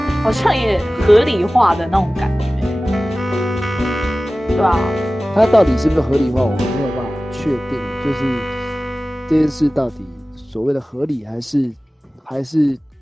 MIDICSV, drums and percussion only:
0, 0, Header, 1, 2, 480
1, 0, Start_track
1, 0, Key_signature, 1, "major"
1, 0, Tempo, 465116
1, 1037, Time_signature, 4, 2, 24, 8
1, 13152, End_track
2, 0, Start_track
2, 0, Title_t, "Drums"
2, 80, Note_on_c, 9, 36, 55
2, 83, Note_on_c, 9, 37, 51
2, 83, Note_on_c, 9, 38, 22
2, 183, Note_off_c, 9, 36, 0
2, 186, Note_off_c, 9, 37, 0
2, 186, Note_off_c, 9, 38, 0
2, 323, Note_on_c, 9, 38, 21
2, 427, Note_off_c, 9, 38, 0
2, 557, Note_on_c, 9, 38, 23
2, 661, Note_off_c, 9, 38, 0
2, 797, Note_on_c, 9, 36, 22
2, 801, Note_on_c, 9, 38, 22
2, 900, Note_off_c, 9, 36, 0
2, 904, Note_off_c, 9, 38, 0
2, 1036, Note_on_c, 9, 36, 51
2, 1036, Note_on_c, 9, 37, 55
2, 1036, Note_on_c, 9, 38, 23
2, 1139, Note_off_c, 9, 36, 0
2, 1139, Note_off_c, 9, 37, 0
2, 1139, Note_off_c, 9, 38, 0
2, 1281, Note_on_c, 9, 38, 20
2, 1385, Note_off_c, 9, 38, 0
2, 1513, Note_on_c, 9, 38, 21
2, 1616, Note_off_c, 9, 38, 0
2, 1755, Note_on_c, 9, 36, 21
2, 1756, Note_on_c, 9, 37, 56
2, 1756, Note_on_c, 9, 38, 21
2, 1858, Note_off_c, 9, 36, 0
2, 1859, Note_off_c, 9, 37, 0
2, 1859, Note_off_c, 9, 38, 0
2, 1996, Note_on_c, 9, 36, 49
2, 1998, Note_on_c, 9, 38, 20
2, 2100, Note_off_c, 9, 36, 0
2, 2101, Note_off_c, 9, 38, 0
2, 2233, Note_on_c, 9, 38, 21
2, 2336, Note_off_c, 9, 38, 0
2, 2472, Note_on_c, 9, 37, 54
2, 2472, Note_on_c, 9, 38, 22
2, 2575, Note_off_c, 9, 37, 0
2, 2575, Note_off_c, 9, 38, 0
2, 2715, Note_on_c, 9, 36, 22
2, 2720, Note_on_c, 9, 38, 20
2, 2819, Note_off_c, 9, 36, 0
2, 2823, Note_off_c, 9, 38, 0
2, 2951, Note_on_c, 9, 38, 20
2, 2953, Note_on_c, 9, 36, 51
2, 3054, Note_off_c, 9, 38, 0
2, 3056, Note_off_c, 9, 36, 0
2, 3193, Note_on_c, 9, 38, 20
2, 3296, Note_off_c, 9, 38, 0
2, 3424, Note_on_c, 9, 37, 56
2, 3424, Note_on_c, 9, 38, 22
2, 3527, Note_off_c, 9, 37, 0
2, 3527, Note_off_c, 9, 38, 0
2, 3665, Note_on_c, 9, 38, 23
2, 3670, Note_on_c, 9, 36, 21
2, 3768, Note_off_c, 9, 38, 0
2, 3773, Note_off_c, 9, 36, 0
2, 3902, Note_on_c, 9, 37, 51
2, 3902, Note_on_c, 9, 38, 21
2, 3910, Note_on_c, 9, 36, 49
2, 4005, Note_off_c, 9, 37, 0
2, 4005, Note_off_c, 9, 38, 0
2, 4013, Note_off_c, 9, 36, 0
2, 4149, Note_on_c, 9, 38, 22
2, 4252, Note_off_c, 9, 38, 0
2, 4387, Note_on_c, 9, 38, 24
2, 4491, Note_off_c, 9, 38, 0
2, 4630, Note_on_c, 9, 38, 21
2, 4632, Note_on_c, 9, 36, 22
2, 4734, Note_off_c, 9, 38, 0
2, 4735, Note_off_c, 9, 36, 0
2, 4870, Note_on_c, 9, 37, 50
2, 4870, Note_on_c, 9, 38, 21
2, 4873, Note_on_c, 9, 36, 50
2, 4973, Note_off_c, 9, 37, 0
2, 4973, Note_off_c, 9, 38, 0
2, 4976, Note_off_c, 9, 36, 0
2, 5107, Note_on_c, 9, 38, 23
2, 5210, Note_off_c, 9, 38, 0
2, 5352, Note_on_c, 9, 38, 23
2, 5455, Note_off_c, 9, 38, 0
2, 5595, Note_on_c, 9, 37, 50
2, 5595, Note_on_c, 9, 38, 22
2, 5596, Note_on_c, 9, 36, 23
2, 5698, Note_off_c, 9, 37, 0
2, 5698, Note_off_c, 9, 38, 0
2, 5699, Note_off_c, 9, 36, 0
2, 5833, Note_on_c, 9, 38, 22
2, 5836, Note_on_c, 9, 36, 50
2, 5936, Note_off_c, 9, 38, 0
2, 5939, Note_off_c, 9, 36, 0
2, 6075, Note_on_c, 9, 38, 20
2, 6178, Note_off_c, 9, 38, 0
2, 6322, Note_on_c, 9, 37, 56
2, 6322, Note_on_c, 9, 38, 22
2, 6425, Note_off_c, 9, 37, 0
2, 6425, Note_off_c, 9, 38, 0
2, 6558, Note_on_c, 9, 36, 21
2, 6561, Note_on_c, 9, 38, 21
2, 6661, Note_off_c, 9, 36, 0
2, 6664, Note_off_c, 9, 38, 0
2, 6801, Note_on_c, 9, 38, 59
2, 6801, Note_on_c, 9, 43, 62
2, 6801, Note_on_c, 9, 49, 55
2, 6904, Note_off_c, 9, 38, 0
2, 6904, Note_off_c, 9, 43, 0
2, 6904, Note_off_c, 9, 49, 0
2, 13152, End_track
0, 0, End_of_file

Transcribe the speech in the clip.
好像也合理化的那种感觉。嗯，对啊，它到底是不是合理化，我们没有办法确定。就是这件事到底所谓的合理，还是还是